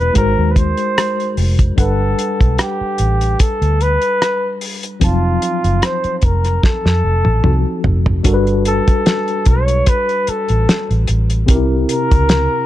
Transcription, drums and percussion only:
0.15 kick, closed hi-hat
0.56 kick, closed hi-hat
0.77 closed hi-hat
0.98 cross-stick, closed hi-hat
1.20 closed hi-hat
1.37 open hi-hat
1.59 kick, closed hi-hat
1.78 kick, closed hi-hat
2.19 closed hi-hat
2.41 kick, closed hi-hat
2.58 cross-stick, closed hi-hat
2.98 closed hi-hat
3.21 closed hi-hat
3.39 kick, closed hi-hat
3.62 closed hi-hat
3.81 closed hi-hat
4.02 closed hi-hat
4.22 cross-stick, closed hi-hat
4.61 open hi-hat
4.83 closed hi-hat
5.01 kick, closed hi-hat
5.42 closed hi-hat
5.64 closed hi-hat
5.82 cross-stick, closed hi-hat
6.04 closed hi-hat
6.22 kick, closed hi-hat
6.44 cross-stick, closed hi-hat
6.63 kick, snare
6.86 snare
7.25 high tom
7.44 mid tom
7.84 floor tom
8.06 floor tom
8.24 kick, closed hi-hat
8.47 closed hi-hat
8.65 closed hi-hat
8.88 kick, closed hi-hat
9.06 snare, closed hi-hat
9.28 closed hi-hat
9.45 kick, closed hi-hat
9.68 closed hi-hat
9.86 kick, closed hi-hat
10.09 closed hi-hat
10.27 closed hi-hat
10.48 closed hi-hat
10.69 snare, closed hi-hat
10.91 closed hi-hat
11.07 closed hi-hat
11.30 closed hi-hat
11.48 kick, closed hi-hat
11.89 closed hi-hat
12.11 kick, closed hi-hat
12.29 snare, closed hi-hat

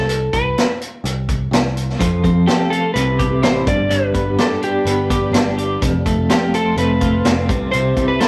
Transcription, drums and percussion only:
0.09 closed hi-hat
0.33 kick, closed hi-hat
0.58 snare, closed hi-hat
0.81 closed hi-hat
1.05 closed hi-hat
1.29 kick, closed hi-hat
1.53 snare, closed hi-hat
1.77 closed hi-hat
1.89 snare
2.01 kick, closed hi-hat
2.24 kick, closed hi-hat
2.48 snare, closed hi-hat
2.72 closed hi-hat
2.96 closed hi-hat
3.19 kick, closed hi-hat
3.43 snare, closed hi-hat
3.67 kick, closed hi-hat
3.90 closed hi-hat
4.14 kick, closed hi-hat
4.38 snare, closed hi-hat
4.62 closed hi-hat
4.86 closed hi-hat
5.10 kick, closed hi-hat
5.34 snare, closed hi-hat
5.58 closed hi-hat
5.82 kick, closed hi-hat
6.06 kick, closed hi-hat
6.30 snare, closed hi-hat
6.54 closed hi-hat
6.77 closed hi-hat
7.01 kick, closed hi-hat
7.25 snare, closed hi-hat
7.49 kick, closed hi-hat
7.73 closed hi-hat
7.97 kick, closed hi-hat
8.20 snare, closed hi-hat

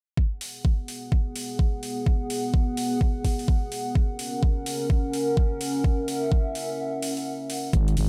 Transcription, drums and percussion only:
0.17 kick
0.41 open hi-hat
0.65 kick
0.88 open hi-hat
1.12 kick
1.36 open hi-hat
1.59 kick
1.83 open hi-hat
2.06 kick
2.30 open hi-hat
2.54 kick
2.77 open hi-hat
3.01 kick
3.25 kick, open hi-hat
3.39 open hi-hat
3.48 kick
3.72 open hi-hat
3.95 kick
4.19 open hi-hat
4.43 kick
4.66 open hi-hat
4.90 kick
5.13 open hi-hat
5.37 kick
5.61 open hi-hat
5.84 kick
6.08 open hi-hat
6.32 kick
6.55 open hi-hat
7.02 open hi-hat
7.17 open hi-hat
7.50 open hi-hat
7.73 kick, closed hi-hat
7.88 closed hi-hat
7.97 open hi-hat

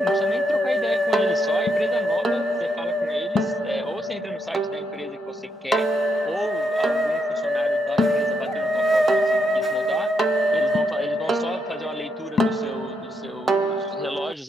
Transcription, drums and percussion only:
1.14 taiko rim
1.67 taiko high
3.35 taiko high
5.72 taiko rim
7.99 taiko high
10.20 taiko rim
10.75 taiko high
12.38 taiko rim, taiko high

